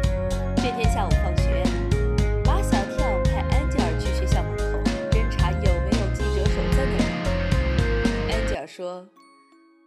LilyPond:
<<
  \new Staff \with { instrumentName = "Soft synth lead" } { \time 4/4 \key aes \major \tempo 4 = 112 des''4 ges''8 f''8 ees''8 des''8 f'8 aes'8~ | aes'8 c''4 c''4. aes'8 c''8 | aes'4 des''8 c''4. r8 aes'8~ | aes'4 ees''8 des''8 c''8 bes'4 c''8 | }
  \new Staff \with { instrumentName = "Clean electric guitar" } { \time 4/4 \key aes \major <ges des' f' bes'>8 des'8 f'8 bes'8 f'8 aes'16 bes'16 des'8 bes'8 | aes8 ees'8 f'8 c''8 ees'16 f'16 c''8 ees'8 bes'16 c''16 | aes8 ees'8 f'8 c''8 f'8 c''8 ees'8 c''8 | f8 ees'8 f'8 bes'16 c''16 f'8 c''8 ees'8 bes'16 c''16 | }
  \new Staff \with { instrumentName = "Overdriven electric guitar" } { \time 4/4 \key aes \major r1 | r1 | r1 | <f aes ees' f' c''>8 <ees' f' c''>8 <f aes ees' f' c''>8 <ees' f' c''>8 <aes ees' f' c''>8 <ees' f' c''>8 <f aes ees' f' c''>8 <ees' f' c''>8 | }
  \new Staff \with { instrumentName = "Fingered electric bass" } { \clef bass \time 4/4 \key aes \major ges,,8 ges,,8. r16 ges,,8 des,8 bes,,8 aes,,8 bes,,8 | aes,,8 aes,,8. r16 aes,,8 ees,8 c,8 bes,,8 c,8 | aes,,8 aes,,8. r16 aes,,8 ees,8 c,8 bes,,8 c,8 | f,,8 f,,8. r16 f,,8 c,8 aes,,8 g,,8 aes,,8 | }
  \new DrumStaff \with { instrumentName = "Drums" } \drummode { \time 4/4 <hh bd>8 hh8 <hh sn>8 <hh bd>8 <hh bd>8 <hh bd>8 <hh sn>8 <hh bd>8 | <hh bd>8 <hh bd>8 <hh sn>8 hh8 <hh bd>8 <hh bd>8 <hh sn>8 hh8 | <hh bd>8 hh8 <hh sn>8 <hh bd>8 <hh bd>8 <hh bd>8 <hh sn>8 hho8 | <hh bd>8 <hh bd>8 <hh sn>8 hh8 <hh bd>8 <hh bd sn>8 <hh sn>8 hh8 | }
>>